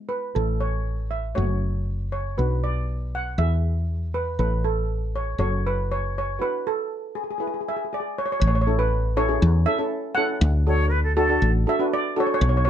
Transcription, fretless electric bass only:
0.36 1.35 A1 medium
1.38 2.36 F#1 medium
2.39 3.37 B1 medium
3.38 4.37 E2 medium
4.39 5.38 A1 medium
5.38 6.38 F#1 medium
8.41 9.38 A1 loud
9.42 9.65 E2 loud
10.41 11.38 D2 loud
11.42 11.65 A1 medium
12.41 12.69 B1 loud

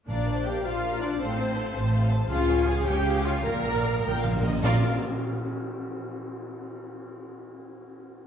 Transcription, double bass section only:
0.09 0.58 A#1 medium
0.64 1.13 A#1 soft
1.19 1.68 A1 medium
1.75 2.23 A1 medium
2.30 2.79 C#2 medium
2.86 3.38 C#2 medium
3.44 3.97 A#1 medium
4.04 4.57 A#1 medium
4.64 4.86 A#1 medium

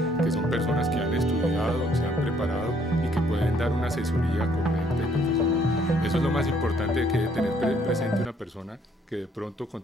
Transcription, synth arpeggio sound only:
0.00 0.18 E3 medium
0.19 0.43 E3 loud
0.44 0.61 B2 medium
0.69 0.86 D3 medium
0.94 1.17 E2 medium
1.18 1.36 B2 medium
1.43 1.67 E3 medium
1.68 1.92 E3 loud
1.93 2.10 B2 medium
2.18 2.35 D3 medium
2.42 2.66 E2 medium
2.67 2.84 B2 medium
2.92 3.16 E3 medium
3.17 3.40 E3 loud
3.42 3.59 B2 medium
3.66 3.84 D3 medium
3.91 4.15 E2 medium
4.16 4.33 B2 medium
4.41 4.64 E3 medium
4.66 4.89 E3 medium
4.90 5.08 B2 medium
5.15 5.32 D3 medium
5.40 5.63 E2 medium
5.65 5.82 B2 medium
5.89 6.13 E3 medium
6.14 6.38 E3 loud
6.39 6.56 B2 medium
6.64 6.81 E2 medium
6.89 7.12 E2 medium
7.13 7.31 B2 medium
7.38 7.62 A3 medium
7.63 7.87 A3 medium
7.88 8.05 E3 medium
8.13 8.25 G3 medium

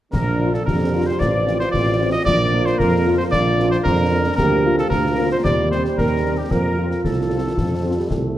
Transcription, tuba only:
0.13 0.58 A#1 medium
0.68 1.11 F2 medium
1.20 1.64 A1 medium
1.73 2.17 A1 medium
2.27 2.71 A#1 medium
2.80 3.24 F2 medium
3.33 3.77 A#1 medium
3.85 4.30 F2 medium
4.38 4.82 D2 medium
4.92 5.36 D2 medium
5.45 5.89 D#2 medium
5.98 6.42 D#2 medium
6.51 6.95 F2 medium
7.05 7.49 C2 medium
7.58 8.02 F2 medium
8.10 8.37 C2 medium

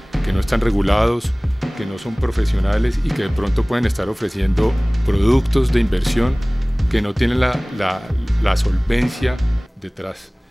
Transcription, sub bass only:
0.14 0.46 E1 medium
0.51 0.83 E1 loud
0.88 1.05 A1 medium
2.36 2.88 A1 loud
2.93 3.08 E1 loud
3.47 3.64 A1 medium
4.41 5.85 A1 medium
5.89 6.76 E1 loud
6.80 6.97 A1 loud
8.29 8.81 A1 loud
8.86 9.00 E1 loud
9.40 9.56 A1 medium

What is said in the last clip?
que no están regulados, que no son profesionales y que de pronto pueden estar ofreciendo productos de inversión que no tienen la, la solvencia detrás